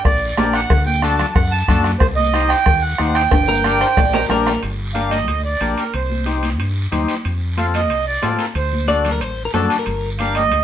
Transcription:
0.04 A#1 D5, bombo low, bombo rim, cowbell, high conga, long guiro
0.37 A#1 D4 G4 A#4 D5, bombo rim, high conga, low timbale, short guiro
0.53 F#5, bombo rim, short guiro
0.70 D2, bombo low, bombo rim, cowbell, long guiro
0.86 G5, high conga
1.02 D4 F#4 A4 A5, bombo rim, high conga, short guiro
1.19 bombo rim, low conga, short guiro
1.35 F#2 F#5, bombo low, bombo rim, cowbell, long guiro
1.51 A5
1.68 F#2 D4 F#4 A4, bombo low, bombo rim, high conga, low conga, short guiro
1.84 bombo rim, short guiro
1.99 C2 C5, bombo low, bombo rim, cowbell, high conga, long guiro
2.16 D#5, high conga
2.33 D#4 G4 C5, bombo rim, high conga, short guiro
2.48 G5, bombo rim, short guiro
2.66 D#2, bombo low, bombo rim, cowbell, high conga, long guiro
2.82 F#5
2.98 D#2 D#4 G4 C5, bombo rim, high conga, short guiro
3.14 G5, bombo rim, short guiro
3.31 G1, bombo low, bombo rim, cowbell, high conga, high timbale, long guiro
3.48 A#4, high conga, high timbale
3.64 D4 G4 A#4, bombo rim, high conga, short guiro
3.81 C5, bombo rim, short guiro
3.97 A#1 D5, bombo low, bombo rim, cowbell, high conga, low timbale, long guiro
4.13 A#4, low timbale
4.29 A#1 D4 G4 A#4, bombo rim, high conga, low conga, low timbale, short guiro
4.46 bombo rim, low timbale, short guiro
4.63 G1, high timbale, long guiro
4.94 D4 G4 A#4 F5, high conga, high timbale, short guiro
5.11 D#5, high conga, high timbale, short guiro
5.28 D2, high timbale, long guiro
5.45 D5
5.61 A#1 D4 G4 A#4, high conga, high timbale, short guiro
5.78 A#4, high timbale, short guiro
5.94 C2 C5, high conga, high timbale, long guiro
6.10 high conga
6.26 D#4 G4 C5, high conga, high timbale, short guiro
6.43 high conga, high timbale, short guiro
6.59 G2, high conga, high timbale, long guiro
6.92 D#2 D#4 G4 C5, high conga, low conga, high timbale, short guiro
7.08 high timbale, short guiro
7.25 F2, high conga, high timbale, long guiro
7.57 C4 F4 A4 F5, high conga, high timbale, short guiro
7.74 D#5, high conga, high timbale, short guiro
7.90 C2, high conga, high timbale, long guiro
8.07 D5
8.22 A2 C4 F4 A4, high conga, high timbale, low timbale, short guiro
8.39 A#4, high timbale, short guiro
8.55 D2 C5, high conga, high timbale, long guiro
8.73 high conga
8.88 D4 F#4 A4 D5, high conga, high timbale, short guiro
9.05 high conga, low conga, high timbale, short guiro
9.12 A#4
9.21 A1 C5, high conga, high timbale, long guiro
9.45 A#4
9.54 F#2 D4 F#4 A4, high conga, low conga, high timbale, low timbale, short guiro
9.70 high timbale, short guiro
9.79 A#4
9.86 G1, high conga, high timbale, long guiro
10.19 D4 G4 A#4 F5, high conga, high timbale, short guiro
10.35 D#5, high conga, high timbale, short guiro
10.52 D2, high timbale, long guiro

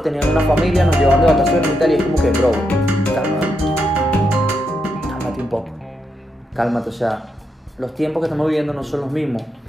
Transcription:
0.22 G#1 C3 C4 C5 D#5, high bongo, high conga, maracas
0.39 D#3 D#4 G4, high conga, high timbale, maracas
0.57 high bongo, high conga, high timbale, maracas
0.75 F1 D#3 D#4 F4 G5, high conga, maracas
0.92 F5, high bongo, high conga, high timbale, maracas
1.10 C3 C4 C5 F5, high conga, high timbale, maracas
1.28 A#1 D#3 D#4 F4, high bongo, low bongo, high conga, low timbale, maracas
1.45 C#3 C#4 C#5 D#5, high conga, high timbale, maracas
1.63 high bongo, high conga, high timbale, maracas
1.81 F3 F4 G#4, high bongo, high conga, maracas
1.99 high bongo, high conga, high timbale, maracas
2.17 D#2 C#3 C#4 C#5, high bongo, high conga, maracas
2.34 high bongo, high conga, high timbale, maracas
2.52 G3 G4 A#4, high conga, high timbale, maracas
2.70 G#1 C#3 C#4 C#5, high bongo, low bongo, high conga, maracas
2.88 high bongo, high conga, high timbale, maracas
3.06 C3 C4 C5 D#5, high bongo, high conga, maracas
3.24 D#3 D#4 G4, high conga, high timbale, maracas
3.41 high bongo, high conga, high timbale, maracas
3.59 D#2 D#3 D#4 G4 G5, high conga, maracas
3.77 G#5, high bongo, high conga, high timbale, maracas
3.95 C3 C4 C5, high conga, high timbale, maracas
4.12 G#1 D#3 D#4 G4, high bongo, low bongo, high conga, maracas
4.31 C3 C4 C5 C6, high timbale, maracas
4.49 high bongo, high conga, high timbale, maracas
4.66 D#3 D#4 G4, high bongo, high conga, maracas
4.84 high bongo, high conga, high timbale, maracas
5.02 C2 C3 C4 C5, high bongo, high conga, high timbale, maracas
5.20 high bongo, high conga, high timbale, maracas
5.38 D#3 D#4 G4, high conga, low timbale, maracas
5.56 G#1 C3 C4 C5, high bongo, low bongo, low timbale, maracas
5.74 high bongo, low conga, low timbale, maracas

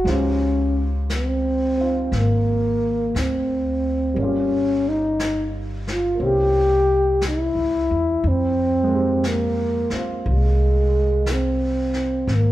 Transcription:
Already playing: F#4
0.04 C#2 G#3 D#4 F4 C5, brush sweep, snare
0.09 C#4 G4
1.10 brush sweep, snare, hi-hat pedal
1.14 C4
1.77 C4 D#4 F4
2.12 G#1, brush sweep, snare
2.18 A#3
3.15 D2, brush sweep, snare, hi-hat pedal
3.19 C4
4.14 G1 G3 A#3
4.18 C#4, brush sweep
4.22 C#4 F4 G4
4.88 D#4
5.19 brush sweep, snare, hi-hat pedal
5.87 snare
5.92 F4
6.15 A#3 C4
6.20 C2 C#4 E4, brush sweep
6.25 G4
7.21 brush sweep, snare, hi-hat pedal
7.27 E4
7.55 C#2
7.91 E2
8.22 F2, brush sweep
8.28 C4
8.83 G#3 A#3
8.89 C4 D#4
8.95 G4
9.24 brush sweep, snare, hi-hat pedal
9.29 A#3
9.90 A#3 C4, muted upright bass stroke, snare
9.95 F4
10.23 C2, brush sweep
10.31 G#3
11.26 brush sweep, snare, hi-hat pedal
11.32 C4
11.93 snare
12.27 G#1, brush sweep, snare
12.35 A#3

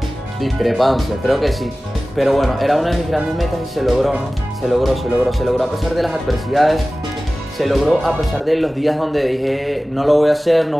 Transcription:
Already playing: E3 G#3 B3 E4 F#4 B4 C#5 G#5
0.02 muted clean electric guitar stroke, kick, snare, tambourine, high conga
0.15 G#1 G#3 E4 B4 C#5, muted clean electric guitar stroke, closed hi-hat
0.20 F#5
0.25 G#2 G#3 E4 G#4 B4, open hi-hat, tambourine, muted conga
0.39 muted clean electric guitar stroke, closed hi-hat, low conga
0.50 G#2 G#3 E4 B4 E5, kick, closed hi-hat, tambourine, muted conga, low conga
0.63 muted clean electric guitar stroke, closed hi-hat
0.74 G#3 E4 G#4 B4 C#5 D#5, open hi-hat, tambourine
0.87 D#2, muted clean electric guitar stroke, closed hi-hat
0.98 E2, kick, snare, tambourine, high conga
1.11 E4 G#4 B4, closed hi-hat, high conga
1.21 G1 G#3 E4 B4 C#5, muted clean electric guitar stroke, open hi-hat, tambourine
1.35 muted clean electric guitar stroke, closed hi-hat
1.46 G#1 E4 G#4 B4 D#5, kick, closed hi-hat, tambourine
1.60 closed hi-hat
1.71 muted clean electric guitar stroke, open hi-hat, tambourine, muted conga
1.83 G#2 G#3 E4 G#4 B4 C5 C#5, snare, closed hi-hat
1.91 C#5
1.95 muted clean electric guitar stroke, kick, snare, tambourine, high conga
2.08 G#1, muted clean electric guitar stroke, closed hi-hat
2.19 G#3 E4 G#4 B4, open hi-hat, tambourine, muted conga
2.32 G#1 G#3 E4 B4 C5, muted clean electric guitar stroke, closed hi-hat, low conga
2.39 G#3 E4 B4 C#5, muted clean electric guitar stroke
2.44 G#2, kick, closed hi-hat, muted conga
2.56 E4 G#4 B4, closed hi-hat
2.67 E5, muted clean electric guitar stroke, open hi-hat, tambourine
2.81 B1, muted clean electric guitar stroke, closed hi-hat
2.91 G#3 E4 B4 D#5 F#5, muted clean electric guitar stroke, kick, snare, tambourine, high conga
3.05 E2, muted clean electric guitar stroke, closed hi-hat, high conga
3.15 F#1 G#3 E4 B4 G#5, open hi-hat
3.29 G1, muted clean electric guitar stroke, closed hi-hat
3.39 G#1 D#3 G#3 B3 D#4 F#4 G#4 B4 C#5 D#5 F#5, kick, closed hi-hat, tambourine
3.53 closed hi-hat
3.64 muted clean electric guitar stroke, open hi-hat, tambourine
3.77 G#1 D#4 G#4 C#5, closed hi-hat
3.88 D#5, kick, snare, tambourine, high conga
4.01 G#1 G#3 F#4 C#5 D#5, muted clean electric guitar stroke, closed hi-hat
4.12 G#2 D#3 B3 D#4 G#4 B4, open hi-hat, tambourine, muted conga
4.25 muted clean electric guitar stroke, closed hi-hat, low conga
4.37 G#2 D#3 B3 G#4 G#5, muted clean electric guitar stroke, kick, closed hi-hat, tambourine, muted conga, low conga
4.49 D#4 G#4 B4, closed hi-hat
4.60 G#3 F#4 C#5 D#5, muted clean electric guitar stroke, open hi-hat, tambourine
4.74 C#2, muted clean electric guitar stroke, closed hi-hat
4.84 D#2 G#5, muted clean electric guitar stroke, kick, snare, tambourine, high conga
4.98 D#4 G#4 B4, closed hi-hat, high conga
5.09 G1 D#3 G#3 B3 D#4 F#4 G#4 B4 C#5 D#5, open hi-hat, tambourine
5.22 muted clean electric guitar stroke, closed hi-hat
5.32 G#1 D#4 G#4 B4 B5, kick, closed hi-hat, tambourine
5.46 closed hi-hat
5.57 muted clean electric guitar stroke, open hi-hat, tambourine, muted conga
5.70 G#2 G#3 D#4 F#4 G#4 C#5 D#5, snare, closed hi-hat
5.82 muted clean electric guitar stroke, kick, snare, tambourine, high conga
5.95 G#1, muted clean electric guitar stroke, closed hi-hat
6.06 D#3 B3 D#4 G#4 B4, open hi-hat, tambourine, muted conga
6.18 G#1 G#3 F#4 C#5 D#5, muted clean electric guitar stroke, closed hi-hat, low conga
6.30 G#2 D#3 B3 G#4, muted clean electric guitar stroke, kick, snare, muted conga
6.44 D#4 G#4 B4
6.54 G#5, muted clean electric guitar stroke, snare, tambourine
6.68 G#1, muted clean electric guitar stroke, snare
6.78 G#3 F#4 C#5 D#5 F#5, muted clean electric guitar stroke, kick, snare, tambourine, high conga
6.92 D#2 D#4 G#4 B4, high conga
7.03 F#1 D#3 B3 G#4, snare, tambourine
7.16 G1, muted clean electric guitar stroke, snare
7.26 G#1 E3 G#3 B3 C#4 E4 F#4 B4 C#5, muted clean electric guitar stroke, kick, crash, tambourine
7.40 E4 G#4 B4
7.50 E4 G#4 B4, open hi-hat, tambourine, muted conga
7.64 G#2, muted clean electric guitar stroke, snare
7.75 F#5, muted clean electric guitar stroke, kick, snare, closed hi-hat, tambourine, high conga
7.88 G#3 E4 G#4 B4 C#5
7.99 G#1 E4 G#4 B4, open hi-hat, tambourine, muted conga
8.12 muted clean electric guitar stroke, low conga
8.23 G#2 E5, kick, closed hi-hat, tambourine, muted conga, low conga
8.36 muted clean electric guitar stroke

